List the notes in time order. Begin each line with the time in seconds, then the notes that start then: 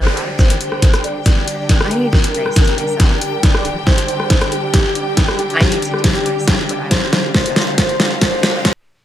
Already playing: D3 G3 D4 G4 C5 G5
0.07 cross-stick
0.17 closed hi-hat
0.39 C5, kick, snare
0.50 closed hi-hat
0.61 closed hi-hat
0.72 cross-stick
0.82 kick, snare, closed hi-hat
0.94 cross-stick, closed hi-hat
1.04 D5, closed hi-hat
1.26 kick, snare, closed hi-hat
1.48 closed hi-hat
1.69 kick, snare, closed hi-hat
1.81 cross-stick
1.91 A#4, closed hi-hat
2.13 kick, snare
2.24 closed hi-hat
2.35 closed hi-hat
2.46 cross-stick
2.56 kick, snare, closed hi-hat
2.68 closed hi-hat
2.78 closed hi-hat
3.00 kick, snare, closed hi-hat
3.21 closed hi-hat
3.43 D5, kick, snare, closed hi-hat
3.54 cross-stick
3.65 closed hi-hat
3.87 C5, kick, snare
3.98 closed hi-hat
4.08 closed hi-hat
4.20 cross-stick
4.30 kick, snare, closed hi-hat
4.41 cross-stick, closed hi-hat
4.52 G4, closed hi-hat
4.74 kick, snare, closed hi-hat
4.95 closed hi-hat
5.17 kick, snare, closed hi-hat
5.28 cross-stick
5.39 G4, closed hi-hat
5.50 closed hi-hat
5.61 kick, snare
5.72 closed hi-hat
5.82 closed hi-hat
5.94 cross-stick
6.04 kick, snare, closed hi-hat
6.15 closed hi-hat
6.26 closed hi-hat
6.48 kick, snare, closed hi-hat
6.69 closed hi-hat
6.91 C5 F5, kick, snare, closed hi-hat, riser
7.13 snare, closed hi-hat
7.34 C5, kick, snare
7.46 closed hi-hat
7.56 snare, closed hi-hat
7.78 C5, kick, snare, closed hi-hat
7.89 closed hi-hat
8.00 snare, closed hi-hat
8.21 C5, kick, snare, closed hi-hat
8.43 snare, closed hi-hat
8.65 C5, kick, snare, closed hi-hat